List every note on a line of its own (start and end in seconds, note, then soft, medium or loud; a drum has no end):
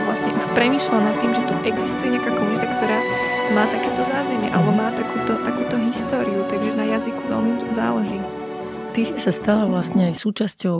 0.00 1.61 F#3 medium
0.00 0.45 A3 medium
0.00 1.61 D4 medium
0.00 1.74 D4 medium
0.00 1.77 D4 loud
0.00 1.73 F#4 medium
0.00 5.92 F#4 medium
0.00 0.44 A4 medium
0.00 0.45 A4 loud
0.00 5.92 F#5 medium
0.08 0.13 D3 medium
0.08 0.14 D3 medium
0.20 0.25 D2 medium
0.20 0.27 D3 medium
0.20 0.27 F#3 medium
0.20 taiko medium
0.34 0.40 D3 medium
0.34 0.39 E3 medium
0.34 taiko mid medium
0.46 0.52 D2 medium
0.46 0.52 D3 medium
0.46 0.52 F#3 medium
0.46 0.72 A3 medium
0.46 0.72 A4 medium
0.46 taiko mid medium
0.59 0.65 D3 loud
0.59 0.65 F#3 medium
0.59 taiko medium
0.72 1.75 F#3 loud
0.72 1.60 F#4 loud
0.72 1.75 F#4 loud
0.86 0.91 D3 medium
0.86 0.91 F#3 medium
0.99 1.04 D2 medium
0.99 1.04 D3 loud
0.99 1.04 F#3 medium
0.99 taiko medium
1.12 1.17 D3 medium
1.12 1.17 E3 medium
1.24 1.29 D2 medium
1.24 1.30 D3 medium
1.24 1.30 F#3 medium
1.24 taiko high medium
1.37 1.44 D3 medium
1.37 1.43 F#3 medium
1.37 taiko high medium
1.50 1.56 D2 medium
1.50 1.56 D3 medium
1.50 1.57 E3 medium
1.50 taiko mid loud
1.64 taiko low medium
1.77 1.82 B1 medium
1.77 1.83 B2 medium
1.77 1.82 F#3 medium
1.77 5.92 F#3 medium
1.77 5.96 B3 medium
1.77 5.92 D4 medium
1.77 2.56 D4 medium
1.77 5.92 F#4 medium
1.77 2.54 D5 loud
1.77 2.56 D5 medium
1.77 taiko loud
1.90 1.96 B2 medium
1.90 1.96 E3 medium
1.90 taiko mid soft
2.03 2.09 B1 soft
2.03 2.08 B2 medium
2.03 2.09 F#3 medium
2.16 2.21 B2 medium
2.16 2.22 D3 medium
2.29 2.35 B1 medium
2.29 2.35 B2 medium
2.29 2.35 F#3 medium
2.29 taiko medium
2.42 2.48 B2 medium
2.42 2.48 E3 medium
2.42 taiko mid soft
2.55 2.62 B1 medium
2.55 2.61 B2 medium
2.55 2.62 F#3 medium
2.55 2.83 F#4 medium
2.55 2.82 F#5 medium
2.55 2.82 F#5 loud
2.55 taiko mid medium
2.69 2.74 B2 medium
2.69 2.75 F#3 medium
2.69 taiko medium
2.81 3.62 B4 loud
2.81 3.58 B5 loud
2.81 3.60 B5 loud
2.95 3.00 B2 medium
2.95 3.01 F#3 medium
3.09 3.14 B1 medium
3.09 3.14 B2 medium
3.09 3.14 F#3 medium
3.09 taiko medium
3.22 3.27 B2 medium
3.22 3.28 E3 medium
3.35 3.40 B1 medium
3.35 3.40 B2 medium
3.35 3.40 F#3 medium
3.48 3.53 B2 medium
3.48 3.53 F#3 medium
3.48 taiko medium
3.59 3.65 B1 medium
3.59 3.66 B2 medium
3.59 3.66 E3 medium
3.59 3.87 G4 medium
3.59 3.86 G5 medium
3.59 taiko mid medium
3.85 3.91 B1 medium
3.85 3.92 B2 medium
3.85 3.92 F#3 medium
3.85 4.49 F#4 medium
3.85 4.63 F#5 medium
3.85 taiko medium
3.99 4.05 B2 medium
3.99 4.05 E3 soft
3.99 taiko mid soft
4.12 4.17 B1 soft
4.12 4.18 B2 medium
4.12 4.18 F#3 soft
4.26 4.31 B2 soft
4.26 4.31 D3 soft
4.38 4.43 B1 medium
4.38 4.44 B2 medium
4.38 4.44 F#3 medium
4.38 taiko medium
4.51 4.57 B2 soft
4.51 4.58 E3 medium
4.51 taiko mid soft
4.64 4.70 B1 medium
4.64 4.70 B2 medium
4.64 4.71 F#3 medium
4.64 4.91 F#4 medium
4.64 4.90 F#5 medium
4.64 taiko mid medium
4.77 4.83 B2 medium
4.77 4.83 F#3 medium
4.77 taiko medium
4.89 5.43 E4 medium
4.89 5.42 E5 medium
5.04 5.10 B2 medium
5.04 5.09 F#3 medium
5.16 5.22 B1 medium
5.16 5.22 B2 medium
5.16 5.22 F#3 medium
5.16 taiko medium
5.30 5.36 B2 medium
5.30 5.35 E3 soft
5.42 5.49 B1 soft
5.42 5.48 B2 soft
5.42 5.49 F#3 medium
5.42 5.96 D4 medium
5.42 5.94 D5 medium
5.56 5.62 B2 medium
5.56 5.61 F#3 medium
5.56 taiko medium
5.69 5.75 B1 medium
5.69 5.75 B2 soft
5.69 5.74 E3 medium
5.69 taiko mid medium
5.93 6.01 A#1 medium
5.93 6.01 A#2 medium
5.93 6.01 F#3 medium
5.93 9.91 F#3 medium
5.93 8.03 C#4 medium
5.93 8.08 C#4 medium
5.93 6.99 C#4 medium
5.93 9.97 F#4 medium
5.93 10.18 F#4 medium
5.93 7.00 C#5 medium
5.93 6.98 C#5 medium
5.93 10.17 F#5 medium
5.93 taiko medium
6.08 6.15 A#2 soft
6.08 6.14 E3 soft
6.21 6.27 A#1 soft
6.21 6.28 A#2 soft
6.21 6.26 F#3 soft
6.34 6.41 A#2 soft
6.34 6.40 C#3 soft
6.47 6.54 A#1 medium
6.47 6.54 A#2 medium
6.47 6.53 F#3 medium
6.47 taiko medium
6.61 6.67 A#2 soft
6.61 6.66 E3 soft
6.74 6.80 A#1 soft
6.74 6.79 A#2 soft
6.74 6.80 F#3 soft
6.87 6.93 A#2 medium
6.87 6.92 F#3 medium
6.87 taiko medium
7.00 8.08 A#3 medium
7.00 8.07 A#4 medium
7.13 7.20 A#2 soft
7.13 7.19 F#3 soft
7.26 7.33 A#1 medium
7.26 7.32 A#2 medium
7.26 7.32 F#3 soft
7.26 taiko medium
7.40 7.46 A#2 soft
7.40 7.45 E3 soft
7.53 7.59 A#1 soft
7.53 7.59 A#2 soft
7.53 7.59 F#3 soft
7.66 7.71 A#2 soft
7.66 7.72 F#3 medium
7.66 taiko medium
7.80 7.86 A#1 soft
7.80 7.86 A#2 soft
7.80 7.85 E3 soft
8.06 8.13 D2 soft
8.06 8.12 D3 soft
8.06 8.13 F#3 soft
8.06 9.91 A3 soft
8.06 9.90 D4 soft
8.06 9.97 D4 soft
8.06 10.18 D4 soft
8.06 9.91 A4 medium
8.06 10.18 A4 medium
8.06 9.91 A4 soft
8.06 taiko medium
8.20 8.26 D3 soft
8.20 8.26 E3 soft
8.34 8.39 D2 soft
8.34 8.39 D3 soft
8.34 8.40 F#3 soft
8.46 8.52 D3 soft
8.46 8.53 D3 soft
8.60 8.66 D2 soft
8.60 8.65 D3 soft
8.60 8.67 F#3 soft
8.60 taiko medium
8.73 8.79 D3 soft
8.73 8.80 E3 soft
8.87 8.93 D2 soft
8.87 8.92 D3 soft
8.87 8.93 F#3 soft
9.00 9.06 D3 soft
9.00 9.06 F#3 soft
9.00 taiko medium
9.27 9.32 D3 soft
9.27 9.33 F#3 soft
9.41 9.47 D2 soft
9.41 9.46 D3 soft
9.41 9.47 F#3 soft
9.41 taiko medium
9.54 9.60 D3 soft
9.54 9.60 E3 soft
9.68 9.74 D2 soft
9.68 9.73 D3 soft
9.68 9.73 F#3 soft
9.68 taiko high medium
9.80 9.86 D3 soft
9.80 9.86 F#3 soft
9.80 taiko mid medium
9.94 10.01 D2 soft
9.94 10.00 D3 soft
9.94 10.00 E3 soft
9.94 taiko high medium
10.08 taiko low medium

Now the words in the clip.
vlastne už premyšľal nad tým, že tu existuje nejaká komunita, ktorá má takéto zázemie mm-hmm. alebo mhm. má takúto, takúto históriu, takže na jazyku veľmi záleží. Ty si sa stala vlastne aj súčasťou